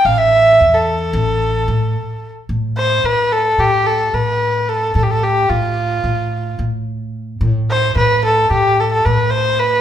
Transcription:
0.05 A1 F5
0.18 E5
0.61 E2
0.74 A4
1.13 A1
1.68 A2
2.49 A2
2.77 C5
3.03 A2 B4
3.32 A4
3.58 A2 G4
3.86 A4
4.13 A2 B4
4.68 A4
4.95 A2 A4
5.03 G4
5.10 A4
5.23 G4
5.49 A2 F4
6.04 A2
6.59 A2
7.41 A2
7.70 C5
7.96 A2 B4
8.24 A4
8.50 A2 G4
8.80 A4
8.92 A4
9.05 A2 B4
9.30 C5
9.59 B4

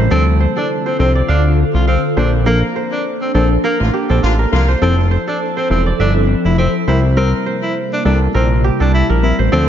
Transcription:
Already playing: G4 A#4 C5
0.11 D2 D3 F3 C4 D4 F4 A4
0.40 C5
0.57 D4 A4
0.86 C4 C5
0.99 C2 F3 C4 D4 A4
1.15 D5
1.28 D2 D4 F5
1.74 C2 F4
1.87 C4 F5
2.17 A#1 F3 A#3 D4 A4 C5
2.46 F3 A#3 D4 A4 A#4
2.76 C5
2.92 D4
3.21 C4
3.34 A#1 F3 A#3 C4 D4 A4
3.64 A#3 A#4
3.80 A1 D3 A#3 F4
3.93 G4
4.10 A#1 C4 A4
4.23 A1 D3 A#3 F4
4.39 A#4
4.52 C2 D3 F3 A#3 D4 F4 A4
4.68 C5
4.81 F1 F3 C4 E4 A4
5.11 C5
5.27 D4 A4
5.57 C4 C5
5.70 E1 F3 C4 E4 A4
5.86 D5
5.99 G1 D4 E5
6.45 F1 E4
6.58 C4 E5
6.87 C2 C3 G3 A#3 C4 E4 A#4 C5
7.17 G3 C4 E4 A#4
7.46 C5
7.63 E4
7.93 D4
8.05 C2 G3 C4 D4 E4 A4 A#4
8.34 A#1 C4 A#4
8.64 G4
8.80 C2 D4 A4
8.94 E4
9.10 A#1 A#4
9.23 G3 C4 E4 A#4
9.39 A1 C5
9.52 D2 D3 F3 A3 C4 D4 F4 A4

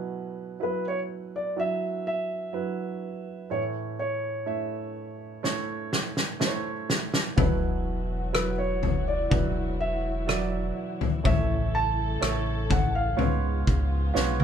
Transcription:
Already playing: B2 F#3 E4 B4
0.60 F#3 E4 B4
0.88 C#5
1.36 D5
1.56 F#3 E4 F#4 E5
2.07 E5
2.53 F#3 E4 B4
3.50 A2 E3 A3 E4 C#5
3.99 C#5
4.46 A3 E4 E5
5.43 A3 E4 C#5, snare
5.93 snare
6.17 snare
6.40 A3 E4 C5, snare
6.47 C#5
6.90 snare
7.14 snare
7.36 E1 B2 E3 F#3 E4 F#4 B4, kick, floor tom
8.33 F#3 E4 B4, cross-stick
8.58 C#5
8.83 floor tom
9.08 D5
9.30 E1 F#3 E4 B4, kick, floor tom
9.81 E5
10.27 F#3 E4 D5, cross-stick
11.01 floor tom
11.24 A1 A2 C#3 E3 A3 E4 A4 C#5 E5, kick, floor tom
11.75 A5
12.20 A1 A3 E4 C#5, cross-stick
12.70 F#5, kick, floor tom
12.95 F5
13.17 C#2 G#2 F3 G#3 B3 F4 C#5, floor tom
13.67 C#2, kick
14.14 B1 B3 F4 C#5, snare
14.40 high tom

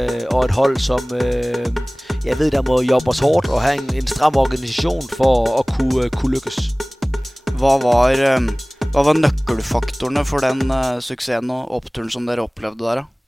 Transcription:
0.08 cross-stick, open hi-hat
0.20 closed hi-hat
0.31 kick, closed hi-hat
0.42 cross-stick, closed hi-hat
0.53 open hi-hat
0.65 cross-stick, closed hi-hat
0.75 kick, closed hi-hat
0.87 closed hi-hat
0.98 cross-stick, open hi-hat
1.09 closed hi-hat
1.20 kick, cross-stick, closed hi-hat
1.32 closed hi-hat
1.43 open hi-hat
1.54 cross-stick, closed hi-hat
1.65 kick, closed hi-hat
1.76 cross-stick, closed hi-hat
1.87 open hi-hat
1.99 closed hi-hat
2.10 kick, cross-stick, closed hi-hat
2.21 closed hi-hat
2.32 kick, cross-stick, open hi-hat
2.44 closed hi-hat
2.55 kick, closed hi-hat
2.66 cross-stick, closed hi-hat
2.77 open hi-hat
2.89 cross-stick, closed hi-hat
2.99 closed hi-hat, high tom
3.11 closed hi-hat, high tom
3.22 cross-stick, open hi-hat, mid tom
3.33 closed hi-hat, mid tom
3.44 kick, cross-stick, closed hi-hat, crash
3.56 closed hi-hat
3.67 open hi-hat
3.78 cross-stick, closed hi-hat
3.89 kick, closed hi-hat
4.00 closed hi-hat
4.11 cross-stick, open hi-hat
4.23 closed hi-hat
4.34 kick, closed hi-hat
4.45 cross-stick, closed hi-hat
4.56 open hi-hat
4.67 closed hi-hat
4.78 kick, cross-stick, closed hi-hat
4.90 closed hi-hat
5.01 open hi-hat
5.12 cross-stick, closed hi-hat
5.23 kick, closed hi-hat
5.35 closed hi-hat
5.46 cross-stick, open hi-hat
5.57 closed hi-hat
5.68 kick, closed hi-hat
5.80 cross-stick, closed hi-hat
5.90 kick, open hi-hat
6.02 closed hi-hat
6.13 kick, cross-stick, closed hi-hat
6.24 closed hi-hat
6.35 open hi-hat
6.47 cross-stick, closed hi-hat
6.58 kick, closed hi-hat
6.69 closed hi-hat
6.80 cross-stick, open hi-hat
6.91 closed hi-hat
7.02 kick, closed hi-hat
7.14 cross-stick, closed hi-hat
7.25 open hi-hat
7.36 closed hi-hat
7.47 kick, cross-stick, closed hi-hat
7.59 closed hi-hat
7.69 open hi-hat
7.81 cross-stick, closed hi-hat
7.92 kick, closed hi-hat
8.03 closed hi-hat
8.14 cross-stick, open hi-hat
8.26 closed hi-hat
8.37 kick, closed hi-hat
8.48 cross-stick, closed hi-hat
8.59 open hi-hat
8.71 closed hi-hat
8.81 kick, cross-stick, closed hi-hat
8.93 closed hi-hat
9.04 open hi-hat
9.15 cross-stick, closed hi-hat
9.26 kick, closed hi-hat
9.38 closed hi-hat
9.49 kick, cross-stick, open hi-hat
9.60 closed hi-hat
9.71 kick, closed hi-hat
9.83 cross-stick, closed hi-hat
9.93 open hi-hat
10.05 closed hi-hat
10.16 kick, cross-stick, closed hi-hat
10.27 closed hi-hat
10.38 open hi-hat
10.50 cross-stick, closed hi-hat
10.61 kick, cross-stick, closed hi-hat
10.72 closed hi-hat
10.83 open hi-hat

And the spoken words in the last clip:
og et hold, som jeg ved, der må jobbe os hårdt og have en, en stram organisation for at kunne, kunne lykkes. Hva var, Hva var nøkkelfaktorene for den uh, suksessen og oppturen som dere opplevde der?